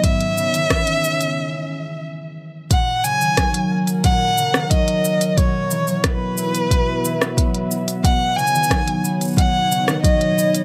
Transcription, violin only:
X:1
M:4/4
L:1/8
Q:1/4=90
K:F#mix
V:1 name="Violin"
e6 z2 | f g2 z f2 d2 | c2 B4- B z | f g2 z f2 d2 |]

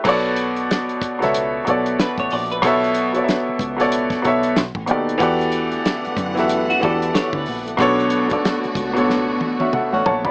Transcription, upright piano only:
X:1
M:4/4
L:1/16
Q:"Swing 16ths" 1/4=93
K:Bm
V:1 name="Upright piano"
[B,,B,Acd]6 z [B,,B,Ace]2 z [B,,B,Acd]4- [B,,B,Acd] z | [B,,B,Ace]2 z [B,,B,Acde]3 z [B,,B,Acd]2 z [B,,B,Ace]2 z2 [B,,B,^DGA=d]2 | [E,B,FGAd]6 z [E,B,FGAe]2 z [E,B,FGAd]4- [E,B,FGAd] z | [B,,B,DAc]2 z [B,,B,DAd]3 z [B,,B,DAc]2 z2 e [Af]2 [ca] [db] |]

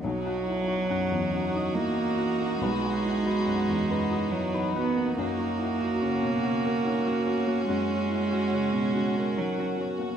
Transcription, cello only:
X:1
M:3/4
L:1/8
Q:1/4=71
K:B
V:1 name="Cello" clef=bass
F,4 A,2 | G,4 F, B, | A,6 | G,4 F, z |]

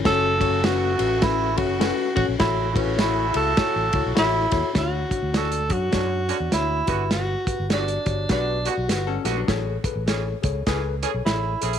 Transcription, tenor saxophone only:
X:1
M:4/4
L:1/8
Q:"Swing" 1/4=102
K:A
V:1 name="Tenor saxophone"
A2 F2 E F2 F | E C E A3 E2 | F2 A F3 E2 | F2 D2 D F2 z |
z6 E2 |]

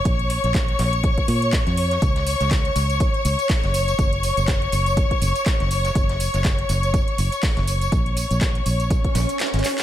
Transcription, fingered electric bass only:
X:1
M:4/4
L:1/16
Q:"Swing 16ths" 1/4=122
K:Gblyd
V:1 name="Fingered electric bass" clef=bass
B,,,3 B,,,3 B,,,3 z B,,3 F,,3 | D,,3 D,,3 D,,3 z D,, z2 G,,,3 | G,,,3 G,,,3 G,,,3 z G,,, z2 G,,,3 | G,,,3 G,,,3 G,,,3 z G,,, z2 G,,,3 |
B,,,3 B,,,3 B,,,3 z B,,, z2 A,,, z2 |]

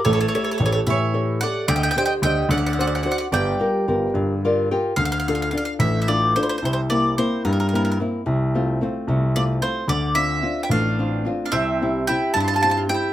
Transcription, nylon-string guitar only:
X:1
M:6/8
L:1/8
Q:3/8=73
K:Gm
V:1 name="Nylon-string guitar"
A, [GA^c] [GAc] =E, [GAc] [GAc] | D, [DGc] [DGc] D, [D^Fc] [DFc] | G, [FGB] [FGB] D, [FGBd] [FGBg] | [K:Dm] D, [DFA] [DFA] A, [DFA] [DFA] |
C, [B,CE] [B,CE] G, [B,CE] [B,CE] | C, [A,CF] [A,CF] C, [A,CF] [A,CF] | D, [CDF] [CDF] A, [CDF] [CDF] | C, [CEG] [CEG] G, [CEG] [CEG] |]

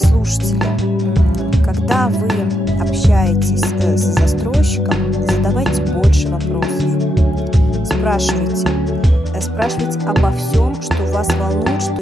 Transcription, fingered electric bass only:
X:1
M:4/4
L:1/8
Q:"Swing 16ths" 1/4=80
K:Glyd
V:1 name="Fingered electric bass" clef=bass
A,,,2 A,, A,,, E,, G,,2 F,,, | G,,,2 G,, D,, G,, G,,, G,,, D,, | D,,2 D, D,, A,,, C,,2 D,, | E,,2 E, B,, E, E,, E,, G,, |]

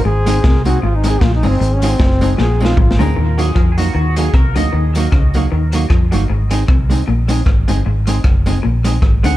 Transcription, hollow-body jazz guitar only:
X:1
M:4/4
L:1/8
Q:"Swing" 1/4=154
K:Ebdor
V:1 name="Hollow-body jazz guitar"
z [A,CEA] z [A,CEA] z [A,CEA] z [A,CEA] | z [A,CEA] z [A,CEA] z [A,CEA] z [A,CEA] | z [G,B,EG] z [G,B,EG] z [G,B,EG] z [G,B,EG] | z [G,B,EG] z [G,B,EG] z [G,B,EG] z [G,B,EG] |
z [A,CEA] z [A,CEA] z [A,CEA] z [A,CEA] | z [A,CEA] z [A,CEA] z [A,CEA] z [A,CEA] |]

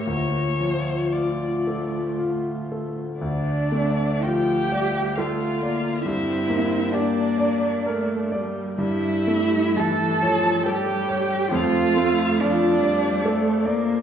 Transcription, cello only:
X:1
M:3/4
L:1/8
Q:1/4=65
K:Dm
V:1 name="Cello"
B,2 A,4 | D2 G2 F2 | E2 D3 z | E2 A2 G2 |
F2 D3 z |]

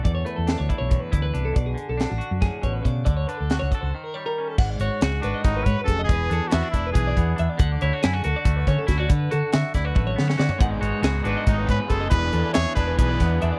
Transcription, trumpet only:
X:1
M:7/8
L:1/8
Q:1/4=139
K:Dlyd
V:1 name="Trumpet"
z6 z | z6 z | z6 z | z3 D ^D B A |
G2 F E G2 z | z6 z | z6 z | z3 D ^D B A |
B2 c B B2 z |]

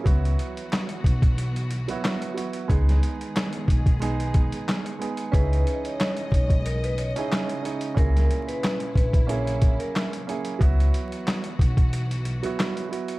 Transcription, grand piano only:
X:1
M:4/4
L:1/16
Q:"Swing 16ths" 1/4=91
K:Elyd
V:1 name="Grand piano"
[F,B,EF]8- [F,B,EF]2 z [F,B,EF]3 [F,B,EF]2 | [G,B,DG]6- [G,B,DG] z [G,B,DG]6 [G,B,DG]2 | [CDEG]8- [CDEG]2 z [CDEG]3 [CDEG]2 | [A,,CEG]6- [A,,CEG] z [A,CEG]6 [A,CEG]2 |
[F,B,EF]8- [F,B,EF]2 z [F,B,EF]3 [F,B,EF]2 |]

